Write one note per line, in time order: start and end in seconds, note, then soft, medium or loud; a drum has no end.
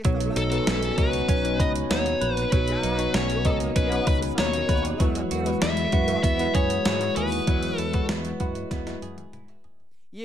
0.04 0.27 B1 medium
0.04 0.94 B2 medium
0.04 2.52 F#3 medium
0.04 0.40 B3 medium
0.04 0.40 D#4 medium
0.04 0.40 F#4 medium
0.04 0.40 C#5 medium
0.04 kick loud
0.04 closed hi-hat medium
0.20 closed hi-hat medium
0.36 0.58 B1 medium
0.36 0.97 D#4 soft
0.36 0.94 A4 medium
0.36 closed hi-hat medium
0.51 0.86 B3 medium
0.51 0.86 D#4 medium
0.51 0.87 F#4 medium
0.51 0.87 B4 medium
0.51 closed hi-hat soft
0.67 0.89 B1 medium
0.67 1.28 C#4 medium
0.67 snare medium
0.67 closed hi-hat medium
0.83 closed hi-hat soft
0.97 1.20 C#2 medium
0.97 1.32 B3 medium
0.97 1.33 D#4 medium
0.97 1.89 D#4 medium
0.97 1.33 F#4 medium
0.97 1.62 B4 medium
0.97 1.33 C#5 medium
0.97 kick medium
0.97 closed hi-hat medium
1.13 closed hi-hat soft
1.28 1.59 B1 loud
1.28 3.13 C#4 medium
1.28 kick medium
1.28 closed hi-hat medium
1.44 1.79 B3 medium
1.44 1.79 D#4 medium
1.44 1.79 F#4 medium
1.44 1.80 C#5 medium
1.44 closed hi-hat soft
1.59 1.82 C#2 medium
1.59 2.21 B4 medium
1.59 1.69 D#5 medium
1.59 kick medium
1.59 closed hi-hat medium
1.76 closed hi-hat medium
1.89 2.13 D#2 medium
1.89 2.37 B3 medium
1.89 2.37 D#4 medium
1.89 2.82 D#4 medium
1.89 2.37 F#4 medium
1.89 2.37 C#5 medium
1.89 2.35 C#5 medium
1.89 snare loud
1.89 closed hi-hat medium
2.06 closed hi-hat medium
2.21 2.43 A#1 medium
2.21 4.06 B4 medium
2.21 closed hi-hat medium
2.35 2.49 B4 medium
2.35 closed hi-hat soft
2.52 2.75 B1 medium
2.52 3.41 B2 medium
2.52 5.00 F#3 medium
2.52 2.87 B3 medium
2.52 2.87 D#4 medium
2.52 2.87 F#4 medium
2.52 3.15 B4 medium
2.52 2.88 C#5 medium
2.52 kick loud
2.52 closed hi-hat medium
2.68 closed hi-hat medium
2.83 3.06 B1 medium
2.83 3.44 D#4 medium
2.83 closed hi-hat medium
2.98 3.33 B3 medium
2.98 3.33 D#4 medium
2.98 3.34 F#4 medium
2.98 3.34 C#5 medium
2.98 closed hi-hat soft
3.14 3.45 B1 medium
3.14 3.75 C#4 medium
3.14 3.44 C#5 medium
3.14 snare medium
3.14 closed hi-hat medium
3.30 closed hi-hat soft
3.45 3.67 C#2 medium
3.45 3.80 B3 medium
3.45 4.37 D#4 medium
3.45 3.80 D#4 medium
3.45 3.80 F#4 medium
3.45 3.55 A4 medium
3.45 3.81 D#5 medium
3.45 kick medium
3.45 closed hi-hat medium
3.60 closed hi-hat soft
3.76 3.98 B1 medium
3.76 5.06 C#4 medium
3.76 4.07 B4 medium
3.76 kick medium
3.76 closed hi-hat medium
3.91 4.26 B3 medium
3.91 4.27 D#4 medium
3.91 4.27 F#4 medium
3.91 4.27 C#5 medium
3.91 closed hi-hat soft
4.07 4.29 C#2 medium
4.07 4.68 B4 medium
4.07 4.16 B4 medium
4.07 kick medium
4.07 closed hi-hat medium
4.22 closed hi-hat medium
4.37 4.60 D#2 medium
4.37 4.84 B3 medium
4.37 4.84 D#4 medium
4.37 5.06 D#4 medium
4.37 4.85 F#4 medium
4.37 4.85 C#5 medium
4.37 4.82 C#5 medium
4.37 snare loud
4.37 closed hi-hat medium
4.54 closed hi-hat soft
4.69 4.91 D#2 medium
4.69 6.55 B4 medium
4.69 kick medium
4.69 closed hi-hat medium
4.85 closed hi-hat soft
5.00 5.22 E2 loud
5.00 5.89 E3 medium
5.00 7.48 F#3 medium
5.00 5.35 G#3 medium
5.00 5.35 E4 medium
5.00 5.35 F#4 medium
5.00 5.35 B4 medium
5.00 kick loud
5.00 closed hi-hat medium
5.15 closed hi-hat medium
5.31 5.53 E2 medium
5.31 5.93 F#4 medium
5.31 closed hi-hat medium
5.45 5.81 G#3 medium
5.45 5.81 E4 medium
5.45 5.81 F#4 medium
5.45 5.81 B4 medium
5.45 closed hi-hat medium
5.62 5.84 E2 medium
5.62 6.24 B3 medium
5.62 6.22 E5 medium
5.62 snare medium
5.62 closed hi-hat medium
5.77 closed hi-hat soft
5.92 6.15 F#2 medium
5.92 6.28 G#3 medium
5.92 6.28 E4 medium
5.92 6.28 F#4 medium
5.92 6.85 F#4 medium
5.92 6.28 B4 medium
5.92 kick medium
5.92 closed hi-hat medium
6.08 closed hi-hat soft
6.23 6.46 E2 medium
6.23 8.09 B3 medium
6.23 6.55 E5 medium
6.23 kick medium
6.23 closed hi-hat medium
6.39 6.74 G#3 medium
6.39 6.74 E4 medium
6.39 6.74 F#4 medium
6.39 6.75 B4 medium
6.39 closed hi-hat soft
6.54 6.77 F#2 medium
6.54 7.17 G#4 medium
6.54 7.16 C#5 medium
6.54 kick medium
6.54 closed hi-hat medium
6.70 closed hi-hat medium
6.85 7.08 G#2 medium
6.85 7.32 G#3 medium
6.85 7.32 E4 medium
6.85 7.78 F#4 medium
6.85 7.33 F#4 medium
6.85 7.33 B4 medium
6.85 snare loud
6.85 closed hi-hat medium
7.01 closed hi-hat soft
7.16 7.39 D#2 medium
7.16 9.02 G#4 medium
7.16 7.79 B4 medium
7.16 closed hi-hat medium
7.32 closed hi-hat soft
7.47 7.70 E2 loud
7.47 8.36 E3 medium
7.47 9.89 F#3 medium
7.47 7.82 G#3 medium
7.47 7.82 E4 medium
7.47 7.83 F#4 medium
7.47 7.83 B4 medium
7.47 kick loud
7.47 closed hi-hat medium
7.63 closed hi-hat medium
7.78 8.00 E2 medium
7.78 7.94 E4 medium
7.78 8.05 A4 medium
7.78 closed hi-hat medium
7.93 8.28 G#3 medium
7.93 8.28 E4 medium
7.93 8.29 F#4 medium
7.93 8.39 F#4 soft
7.93 8.29 B4 medium
7.93 kick medium
7.93 closed hi-hat soft
8.09 8.31 E2 medium
8.09 8.71 B3 medium
8.09 snare loud
8.09 closed hi-hat medium
8.25 closed hi-hat soft
8.40 8.62 F#2 medium
8.40 8.75 G#3 medium
8.40 8.75 E4 medium
8.40 9.33 F#4 medium
8.40 8.75 F#4 medium
8.40 8.75 B4 medium
8.40 kick medium
8.40 closed hi-hat medium
8.55 closed hi-hat soft
8.71 8.93 E2 medium
8.71 9.89 B3 medium
8.71 kick medium
8.71 snare medium
8.71 closed hi-hat medium
8.86 9.21 G#3 medium
8.86 9.02 E4 medium
8.86 9.02 F#4 medium
8.86 9.02 B4 medium
8.86 snare soft
8.86 closed hi-hat soft
9.01 9.24 F#2 medium
9.01 9.64 G#4 medium
9.01 closed hi-hat medium
9.18 closed hi-hat medium
9.18 high tom medium
9.33 9.55 G#2 medium
9.33 9.49 E4 medium
9.33 9.48 B4 soft
9.33 9.48 G#5 medium
9.33 closed hi-hat medium
9.33 mid tom medium
9.48 9.89 F#4 soft
9.48 9.64 G#4 medium
9.48 9.63 E5 medium
9.48 closed hi-hat soft
9.63 9.86 D#2 medium
9.63 9.79 F#4 medium
9.63 9.89 G#4 medium
9.63 9.79 D#5 medium
9.63 closed hi-hat medium
9.63 floor tom medium
9.79 9.89 D#4 soft
9.79 9.89 B4 medium
9.79 closed hi-hat soft
9.79 floor tom medium